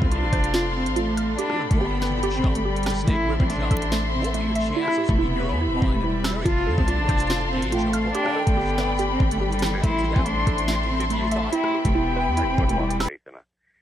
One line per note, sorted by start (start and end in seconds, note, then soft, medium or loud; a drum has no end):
0.00 0.24 C2 loud
0.00 0.10 C4 medium
0.00 0.11 F4 loud
0.00 0.96 A4 medium
0.00 4.72 A4 medium
0.00 1.37 C5 medium
0.00 1.37 F5 medium
0.00 1.37 C6 medium
0.00 kick loud
0.12 0.71 D4 loud
0.12 0.53 F4 medium
0.12 closed hi-hat medium
0.23 0.32 A1 loud
0.33 0.88 F1 loud
0.33 1.38 C5 medium
0.33 kick loud
0.33 closed hi-hat medium
0.44 closed hi-hat medium
0.54 0.95 F4 medium
0.54 snare loud
0.76 0.93 C4 medium
0.86 1.36 A1 loud
0.86 closed hi-hat medium
0.96 1.36 A3 medium
0.96 1.39 F4 medium
0.96 closed hi-hat medium
1.17 1.38 F6 medium
1.17 closed hi-hat medium
1.38 1.68 D4 loud
1.38 1.80 G4 medium
1.38 3.06 D5 medium
1.38 3.06 G5 medium
1.38 3.06 B5 medium
1.38 closed hi-hat medium
1.50 cross-stick medium
1.60 2.65 A4 medium
1.71 2.41 G1 loud
1.71 1.79 A3 medium
1.71 kick loud
1.71 closed hi-hat medium
1.81 2.31 B3 medium
1.81 2.22 G4 medium
2.02 3.08 B4 medium
2.02 snare medium
2.23 2.64 G4 medium
2.23 closed hi-hat medium
2.35 2.53 C4 loud
2.44 3.05 G1 loud
2.44 kick loud
2.55 2.64 A3 medium
2.55 closed hi-hat medium
2.65 3.05 G3 loud
2.65 3.07 G4 medium
2.76 closed hi-hat soft
2.83 3.08 G5 loud
2.83 cross-stick medium
2.83 snare loud
2.83 closed hi-hat medium
2.90 closed hi-hat medium
3.07 3.39 A1 loud
3.07 3.49 A3 loud
3.07 3.38 E4 loud
3.07 4.75 C5 medium
3.07 6.42 E5 medium
3.07 4.75 C6 medium
3.07 kick loud
3.07 closed hi-hat medium
3.29 4.34 E4 medium
3.39 3.70 A1 loud
3.39 3.48 C4 medium
3.39 kick loud
3.49 3.91 A3 medium
3.49 4.09 D4 medium
3.49 closed hi-hat medium
3.71 4.73 A1 loud
3.71 4.77 A4 medium
3.71 kick loud
3.71 closed hi-hat medium
3.82 closed hi-hat medium
3.92 4.33 A3 medium
3.92 snare loud
4.13 4.31 C4 medium
4.24 closed hi-hat medium
4.34 4.74 A3 medium
4.34 4.77 A3 medium
4.34 closed hi-hat medium
4.55 4.77 E5 medium
4.55 closed hi-hat medium
4.76 5.17 E4 loud
4.76 5.07 E4 loud
4.76 6.44 G4 medium
4.76 6.44 B4 medium
4.76 6.44 B5 medium
4.88 cross-stick medium
4.98 6.03 G4 medium
5.09 5.53 E1 loud
5.09 5.17 A3 medium
5.09 kick loud
5.19 5.69 B3 medium
5.19 5.60 E4 medium
5.40 6.46 B4 medium
5.51 5.68 E2 loud
5.61 6.02 E4 medium
5.67 5.81 E1 loud
5.73 5.91 C4 medium
5.82 6.43 E1 loud
5.82 kick loud
5.93 6.02 A3 medium
6.03 6.43 G3 medium
6.03 6.46 E4 medium
6.24 6.45 E6 medium
6.24 cross-stick medium
6.24 snare loud
6.45 6.68 F1 loud
6.45 6.87 F4 loud
6.45 6.76 F4 loud
6.45 11.49 A4 medium
6.45 8.13 C5 medium
6.45 8.13 F5 medium
6.45 7.68 A5 loud
6.45 8.13 C6 medium
6.45 kick loud
6.45 closed hi-hat medium
6.67 6.77 F2 loud
6.67 7.72 A4 medium
6.78 7.01 C2 loud
6.78 6.86 C4 medium
6.78 kick medium
6.88 7.47 D4 loud
6.88 7.29 F4 medium
6.88 closed hi-hat medium
6.99 7.08 A1 loud
7.09 7.64 F1 loud
7.09 8.15 C5 medium
7.09 kick loud
7.09 closed hi-hat medium
7.20 closed hi-hat medium
7.30 7.71 F4 medium
7.30 snare loud
7.51 7.69 C4 medium
7.62 8.12 A1 loud
7.62 closed hi-hat medium
7.72 8.12 A3 medium
7.72 8.15 F4 medium
7.72 7.92 G5 medium
7.72 closed hi-hat medium
7.93 8.14 F5 medium
7.93 8.15 F6 medium
7.93 closed hi-hat medium
8.13 8.44 D4 loud
8.13 8.56 G4 medium
8.13 9.82 D5 medium
8.13 9.37 G5 loud
8.13 9.82 G5 medium
8.13 9.82 B5 medium
8.13 closed hi-hat medium
8.26 cross-stick medium
8.36 9.41 A4 medium
8.47 9.17 G1 loud
8.47 8.55 A3 medium
8.47 kick loud
8.47 closed hi-hat medium
8.57 9.07 B3 medium
8.57 8.98 G4 medium
8.78 9.84 B4 medium
8.78 snare medium
8.99 9.40 G4 loud
8.99 closed hi-hat medium
9.11 9.29 C4 loud
9.20 9.81 G1 loud
9.20 kick loud
9.31 9.40 A3 medium
9.31 closed hi-hat medium
9.41 9.81 G3 loud
9.41 9.83 G4 medium
9.53 closed hi-hat soft
9.59 9.84 G5 loud
9.59 cross-stick medium
9.59 snare loud
9.59 closed hi-hat medium
9.66 closed hi-hat medium
9.83 10.15 A1 loud
9.83 10.25 A3 loud
9.83 10.14 E4 loud
9.83 11.51 C5 medium
9.83 13.09 E5 medium
9.83 11.51 C6 medium
9.83 11.06 C6 loud
9.83 kick loud
9.83 closed hi-hat medium
10.05 11.11 E4 medium
10.15 10.46 A1 loud
10.15 10.24 C4 medium
10.15 kick loud
10.25 10.67 A3 medium
10.25 10.85 D4 medium
10.25 closed hi-hat medium
10.47 11.49 A1 loud
10.47 11.53 A4 medium
10.47 kick loud
10.47 closed hi-hat medium
10.58 closed hi-hat medium
10.68 11.09 A3 medium
10.68 snare loud
10.89 11.07 C4 medium
11.00 closed hi-hat medium
11.10 11.50 A3 medium
11.10 11.53 A3 medium
11.10 11.31 B5 medium
11.10 closed hi-hat medium
11.31 11.53 E5 medium
11.31 11.52 A5 medium
11.31 closed hi-hat medium
11.53 11.94 E4 medium
11.53 11.83 E4 loud
11.53 13.09 G4 medium
11.53 13.09 B4 medium
11.53 12.97 G5 loud
11.53 13.09 B5 medium
11.53 closed hi-hat medium
11.64 cross-stick medium
11.74 12.80 G4 medium
11.85 12.29 E1 loud
11.85 11.93 A3 medium
11.85 kick medium
11.85 closed hi-hat medium
11.95 12.45 B3 medium
11.95 12.36 E4 medium
12.16 13.09 B4 medium
12.27 12.44 E2 loud
12.37 12.78 E4 medium
12.37 closed hi-hat medium
12.43 12.57 E1 loud
12.49 12.67 C4 medium
12.58 13.09 E1 loud
12.58 kick loud
12.69 12.78 A3 medium
12.69 closed hi-hat medium
12.79 13.09 G3 loud
12.79 13.09 E4 medium
12.91 closed hi-hat medium
13.00 13.09 B5 medium
13.00 13.09 E6 medium
13.00 cross-stick medium
13.00 snare loud
13.00 open hi-hat medium